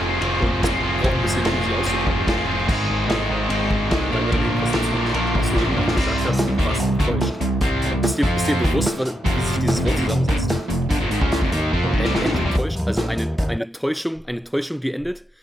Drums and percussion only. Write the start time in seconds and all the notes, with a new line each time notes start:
0.22 ride bell
0.42 kick
0.63 kick, snare, ride bell
1.04 kick, ride bell
1.45 snare, ride bell
1.86 ride bell
2.07 kick
2.28 kick, snare, ride bell
2.69 kick, crash
3.10 snare, ride bell
3.50 ride bell
3.71 kick
3.91 kick, snare, ride bell
4.32 kick, ride bell
4.73 snare, ride bell
5.05 snare
5.14 ride bell
5.35 kick
5.56 kick, snare
5.67 mid tom
5.77 mid tom
5.88 snare
5.97 kick, crash
6.18 closed hi-hat
6.38 snare, closed hi-hat
6.59 kick, closed hi-hat
6.80 closed hi-hat
7.00 kick, closed hi-hat
7.21 snare, closed hi-hat
7.41 closed hi-hat
7.61 kick, closed hi-hat
7.82 closed hi-hat
8.03 snare, closed hi-hat
8.23 kick, closed hi-hat
8.44 closed hi-hat
8.64 kick, closed hi-hat
8.86 snare, closed hi-hat
8.97 snare
9.05 closed hi-hat
9.26 kick, closed hi-hat
9.47 closed hi-hat
9.68 snare, closed hi-hat
9.88 kick, closed hi-hat
10.09 closed hi-hat
10.29 kick, closed hi-hat
10.49 snare, closed hi-hat
10.70 closed hi-hat
10.90 kick, closed hi-hat
11.11 closed hi-hat
11.22 kick
11.32 snare, closed hi-hat
11.42 kick
11.52 closed hi-hat
11.73 kick
11.83 high tom
11.94 kick
12.05 snare
12.15 snare
12.25 snare
12.34 floor tom
12.45 floor tom
12.55 kick, closed hi-hat
12.76 closed hi-hat
12.97 snare, closed hi-hat
13.18 closed hi-hat
13.38 kick, closed hi-hat